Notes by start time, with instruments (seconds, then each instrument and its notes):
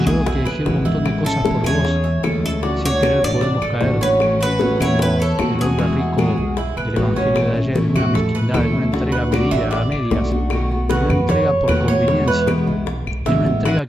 Already playing: cuban tres G#4
0.06 upright bass B1, steel-string acoustic guitar G#3 B3 E4, cuban tres G#4, high bongo, high conga
0.26 cuban tres E4, muted steel-string acoustic guitar stroke, high bongo, low conga
0.45 upright bass B1, cuban tres B4, low conga, claves
0.65 upright bass A1, steel-string acoustic guitar B2 E3 G#3 B3 E4, high bongo, low bongo, low conga
0.85 steel-string acoustic guitar G#3 B3 E4, cuban tres E4, high bongo, low conga
1.04 steel-string acoustic guitar E3 G#3 C#4 E4, high bongo, high conga, claves
1.25 steel-string acoustic guitar G#3 C#4 E4, cuban tres A4, high conga
1.44 steel-string acoustic guitar E3 G#3 C#4 E4, high bongo, high conga
1.63 upright bass E2, steel-string acoustic guitar G#3 C#4 E4, cuban tres G#4 C#5, high conga, claves
1.84 muted steel-string acoustic guitar stroke, high bongo, high conga
2.04 cuban tres E5, high conga
2.23 upright bass D2, steel-string acoustic guitar E3 G#3 C#4 E4, cuban tres A4, high bongo, low bongo, high conga, claves
2.43 steel-string acoustic guitar G#3 C#4 E4, cuban tres A4
2.63 steel-string acoustic guitar D3 A3 D4 F#4, cuban tres D4, high bongo, high conga
2.82 steel-string acoustic guitar A3 D4 F#4, cuban tres C#5, high bongo, high conga
3.02 steel-string acoustic guitar D3 A3 D4 F#4, cuban tres F#4, high bongo, high conga, claves
3.22 upright bass A1, steel-string acoustic guitar A3 D4 F#4, cuban tres D5, high bongo
3.41 cuban tres D4, muted steel-string acoustic guitar stroke, high bongo, high conga
3.62 upright bass G#1, cuban tres A4, high conga, claves
3.81 upright bass A1, steel-string acoustic guitar D3 A3 D4 F#4, high bongo, low bongo, high conga
4.01 steel-string acoustic guitar A3 D4 F#4, cuban tres C#4 B4, high bongo, high conga
4.20 steel-string acoustic guitar E3 A3 C#4 F#4, high bongo, high conga, claves
4.40 steel-string acoustic guitar A3 C#4 F#4, cuban tres F#4 B4, high conga
4.59 steel-string acoustic guitar E3 A3 C#4 F#4, high bongo, high conga
4.79 upright bass E2, steel-string acoustic guitar A3 C#4 F#4, cuban tres E4 C#5, high conga, claves
4.99 cuban tres B4, muted steel-string acoustic guitar stroke, high bongo, high conga
5.20 cuban tres A4 C#5, high conga
5.39 upright bass E2, steel-string acoustic guitar E3 A3 C#4 F#4, cuban tres F#4, high bongo, low bongo, high conga, claves
5.58 steel-string acoustic guitar A3 C#4 F#4, cuban tres G#4, high conga
5.78 steel-string acoustic guitar B2 E3 G#3 B3 F#4, cuban tres E4, high bongo, high conga
5.98 steel-string acoustic guitar G#3 B3 F#4, high bongo, high conga
6.18 steel-string acoustic guitar B2 E3 G#3 B3 F#4, cuban tres G#4, high bongo, high conga, claves
6.37 upright bass B1, steel-string acoustic guitar G#3 B3 F#4, high bongo
6.57 cuban tres E4, muted steel-string acoustic guitar stroke, high bongo, high conga
6.77 upright bass B1, cuban tres B4, high conga, claves
6.96 upright bass A1, steel-string acoustic guitar B2 E3 G#3 B3 F#4, high bongo, low bongo, high conga
7.15 steel-string acoustic guitar G#3 B3 F#4, cuban tres C#4, high bongo, high conga
7.35 steel-string acoustic guitar E3 A3 C#4 E4, high bongo, high conga, claves
7.54 steel-string acoustic guitar A3 C#4 E4, high conga
7.74 steel-string acoustic guitar E3 A3 C#4 E4, high bongo, high conga
7.94 upright bass A2, steel-string acoustic guitar A3 C#4 E4, cuban tres F#4, high conga, low conga, claves
8.13 cuban tres A4, muted steel-string acoustic guitar stroke, high bongo, high conga, low conga
8.35 cuban tres B4, high conga
8.53 upright bass D2, steel-string acoustic guitar E3 A3 C#4 E4, cuban tres A4, high bongo, low bongo, high conga, claves
8.72 steel-string acoustic guitar A3 C#4 E4
8.92 steel-string acoustic guitar D3 A3 D4 F#4, high bongo, high conga
9.12 steel-string acoustic guitar A3 D4 F#4, cuban tres B4, high bongo, high conga
9.31 steel-string acoustic guitar D3 A3 D4 F#4, cuban tres D5, high bongo, high conga, claves
9.51 upright bass A1, steel-string acoustic guitar A3 D4 F#4, cuban tres E5, high bongo
9.71 cuban tres D5, muted steel-string acoustic guitar stroke, high bongo, high conga
9.91 upright bass A1, high conga, claves
10.10 upright bass B1, steel-string acoustic guitar D3 A3 D4 F#4, high bongo, low bongo, high conga
10.31 steel-string acoustic guitar A3 D4 F#4, high bongo, high conga
10.50 steel-string acoustic guitar B2 D#3 A3 B3 F#4, high bongo, high conga, claves
10.71 steel-string acoustic guitar A3 B3 F#4, high conga
10.89 steel-string acoustic guitar B2 D#3 A3 B3 F#4, cuban tres B4, high bongo, high conga
11.09 upright bass F#2, steel-string acoustic guitar A3 B3 F#4, high conga, low conga, claves
11.29 cuban tres C#5, muted steel-string acoustic guitar stroke, high bongo, high conga, low conga
11.49 high conga
11.68 upright bass E2, steel-string acoustic guitar B2 D#3 A3 B3 F#4, cuban tres B4, high bongo, low bongo, high conga, claves
11.88 steel-string acoustic guitar A3 B3 F#4, cuban tres C#5, high conga
12.07 steel-string acoustic guitar B2 E3 G#3 B3 E4, high bongo, high conga
12.27 steel-string acoustic guitar G#3 B3 E4, cuban tres B4, high bongo, high conga
12.47 steel-string acoustic guitar B2 E3 G#3 B3 E4, high bongo, high conga, claves
12.66 upright bass B1, steel-string acoustic guitar G#3 B3 E4, high bongo
12.86 muted steel-string acoustic guitar stroke, high bongo, high conga
13.07 upright bass B1, high conga, claves
13.26 upright bass A1, steel-string acoustic guitar B2 E3 G#3 B3 E4, cuban tres E5, high bongo, low bongo, high conga
13.45 steel-string acoustic guitar G#3 B3 E4, high bongo, high conga
13.65 steel-string acoustic guitar E3 G#3 C#4 E4, cuban tres F#5, high bongo, high conga, claves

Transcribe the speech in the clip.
yo que dejé un montón de cosas por vos, sin querer podemos caer como el hombre rico del Evangelio de ayer, en una mezquindad, en una entrega medida, a medias, en una entrega por conveniencia, en una entrega